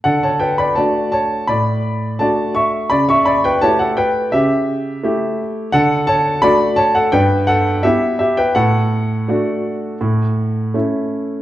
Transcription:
<<
  \new Staff \with { instrumentName = "Grand piano" } { \time 4/4 \key d \major \tempo 4 = 84 <a' fis''>16 <cis'' a''>16 <b' g''>16 <d'' b''>16 <d'' a''>8 <cis'' a''>8 <d'' b''>4 <d'' a''>8 <e'' cis'''>8 | <d'' b''>16 <e'' cis'''>16 <d'' b''>16 <b' g''>16 <cis'' a''>16 <a' fis''>16 <b' g''>8 <g' e''>4. r8 | <a' fis''>8 <cis'' a''>8 <d'' b''>8 <cis'' a''>16 <a' fis''>16 <b' g''>8 <a' fis''>8 <g' e''>8 <g' e''>16 <b' g''>16 | <a' fis''>2. r4 | }
  \new Staff \with { instrumentName = "Grand piano" } { \time 4/4 \key d \major d4 <a d' fis'>4 a,4 <a d' fis'>4 | cis4 <a e' g'>4 cis4 <a e' g'>4 | d4 <a d' fis'>4 g,4 <b e'>4 | a,4 <a d' fis'>4 a,4 <a cis' e'>4 | }
>>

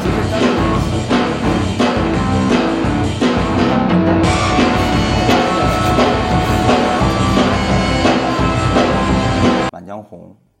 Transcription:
<<
  \new Staff \with { instrumentName = "Harmonica" } { \time 4/4 \key d \mixolydian \tempo 4 = 173 r1 | r1 | r1 | d''4. fis''8 fis''4. e''8~ |
e''4. r2 r8 | d''4. fis''8 fis''4. e''8~ | e''4. r2 r8 | }
  \new Staff \with { instrumentName = "Transistor combo organ" } { \time 4/4 \key d \mixolydian <a' d'' fis''>8 <a' d'' fis''>8 <a' d'' a''>8 <a' d'' fis''>8 <a' d'' fis''>8 <a' d'' fis''>8 <a' d'' fis'' a''>8 <a' d'' e'' fis''>8 | <a' d'' fis''>8 <a' d'' fis''>8 <a' d'' fis''>8 <a' d'' fis''>8 <g' c'' g''>8 <g' c'' g''>8 <a' e'' a''>8 <a' e'' g''>8 | <a' d'' fis''>8 <a' d'' fis''>8 <a' d'' fis''>8 <a' d'' fis''>8 <g' c'' g''>8 <g' c'' g''>8 <e' a' e''>8 <e' a' b'>8 | <fis' a' d''>8 <fis' a' d''>8 <fis' a' d''>8 <fis' a' e''>8 <fis' a' b'>8 <fis' a' d''>8 <fis' a' d''>8 <fis' a' d''>8 |
<fis' a' e''>8 <fis' a' d''>8 <fis' a' d''>8 <fis' a' d''>8 <fis' a' d''>8 <fis' a' c''>8 <fis' a' d''>8 <fis' a' d''>8 | <g' c'' e''>8 <g' c'' e''>8 <g' c'' fis''>8 <g' c'' e''>8 <g' c'' e''>8 <g' c'' g''>8 <g' c'' e''>8 <g' c'' e''>8 | <g' c'' e''>8 <g' c'' e''>8 <g' c'' e''>8 <g' c'' d'' e''>8 <g' c'' e''>8 <g' c'' e'' g''>8 <g' c'' e'' a''>8 <g' c'' e'' b''>8 | }
  \new Staff \with { instrumentName = "Overdriven electric guitar" } { \time 4/4 \key d \mixolydian <d, a, d>8 <d, a,>8 r8 <a, e a>8 <d, a,>8 <d, a,>8 <d, a, d>8 <d, a,>8 | <d, a, d>8 <d, a,>8 r8 <a, e a>8 <c g c'>4 <a, e a>4 | <d, a, d>8 <d, a,>8 r8 <a, e a>8 <c g c'>4 <a, e a>4 | <d, a, d a fis'>8 <d a fis'>8 <a, d a fis'>8 <d, a, d a fis'>8 <a, d a fis'>8 <d, a, d a fis'>8 <a, d a fis'>8 <d a fis'>8 |
<d, a, d a fis'>8 <d a fis'>8 <a, d a fis'>8 <d, a, d a fis'>8 <a, d a fis'>8 <d, a, d a fis'>8 <a, d a fis'>8 <d a fis'>8 | <c g c' e' g' c''>8 <c' e' g' c''>8 <c' e' g' c''>8 <c g c' e' g' c''>8 <c' e' g' c''>8 <c g c' e' g' c''>8 <c' e' g' c''>8 <c' e' g' c''>8 | <c g c' e' g' c''>8 <c' e' g' c''>8 <c' e' g' c''>8 <c g c' e' g' c''>8 <c' e' g' c''>8 <c g c' e' g' c''>8 <c' e' g' c''>8 <c' e' g' c''>8 | }
  \new Staff \with { instrumentName = "Fingered electric bass" } { \clef bass \time 4/4 \key d \mixolydian d,,8 d,,8 r8 a,,8 d,,8 d,,8 d,,8 d,,8 | d,,8 d,,8 r8 a,,8 c,4 a,,4 | d,,8 d,,8 r8 a,,8 c,4 a,,4 | d,,8 d,,8 d,,8 fis,,8 d,,8 d,,8 d,,8 d,,8 |
d,,8 d,,8 d,,8 d,,8 d,,8 d,,8 d,,8 d,,8 | c,8 c,8 c,8 e,,8 c,8 c,8 c,8 c,8 | c,8 c,8 c,8 c,8 c,8 c,8 c,8 c,8 | }
  \new DrumStaff \with { instrumentName = "Drums" } \drummode { \time 4/4 <hho bd>8 hho16 sn16 <hho sn>8 <hho bd>8 <hho bd>8 hho8 <hho sn>8 hho8 | <hho bd>8 hho8 <hho sn>8 <hho bd>8 <hho bd>8 hho8 <hho sn>8 hho8 | <hho bd>8 hho8 <hho sn>8 <hho bd>8 sn8 tommh8 toml8 tomfh8 | <cymc bd>8 hho16 bd16 <hho sn>8 <hho bd>8 <hho bd>8 <hho bd>8 <hho sn>8 hho8 |
<hho bd>8 hho16 bd16 <hho sn>8 <hho bd>8 <hho bd>8 <hho bd>8 <hho sn>8 hho8 | <hho bd>8 hho16 bd16 <hho sn>8 <hho bd>8 <hho bd>8 <hho bd>8 <hho sn>8 hho8 | <hho bd>8 hho16 bd16 <hho sn>8 <hho bd>8 <hho bd>8 <hho bd>8 <hho sn>8 hho8 | }
>>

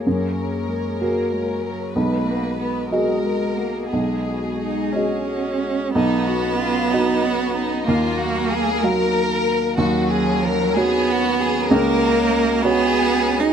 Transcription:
<<
  \new Staff \with { instrumentName = "Violin section" } { \time 6/8 \key ces \lydian \tempo 4. = 63 bes'2. | b'4. bes'4. | gis'2~ gis'8 r8 | dis'8 fis'8 f'8 dis'8 fis'8 dis'8 |
f'8 ges'8 aes'8 bes'4. | fis'8 aes'8 bes'8 aes'8 fis'8 aes'8 | bes'4. aes'4. | }
  \new Staff \with { instrumentName = "Analog synth pad" } { \time 6/8 \key ces \lydian << { <bes des''>2. | <gis dis''>2.~ | <gis dis''>2. | <cis' dis''>2. |
<bes f''>2. | <cis' cis''>2.~ | <cis' cis''>2. | } \\ { aes'2. | fis'2.~ | fis'2. | fis2.~ |
fis2.~ | fis2. | ges'2. | } >> }
  \new Staff \with { instrumentName = "Felt piano" } { \time 6/8 \key ces \lydian ges,4. <ges' aes' bes'>4. | b,,4. <fis' gis' dis''>4. | b,,4. <fis' gis' dis''>4. | b,,4. <fis' dis''>4. |
ees,4. <ges' f''>4. | dis,4. <fis' cis''>4. | des,4. <ges' des''>4. | }
  \new Staff \with { instrumentName = "Cello" } { \time 6/8 \key ces \lydian ges8 ges8 aes8 bes8 aes8 ges8 | gis8 bes8 b8 fis8 gis8 bes8 | b4 dis'8 des'4. | b2. |
bes4. ges8 r4 | fis4. b4. | bes4. ces'4~ ces'16 ees'16 | }
>>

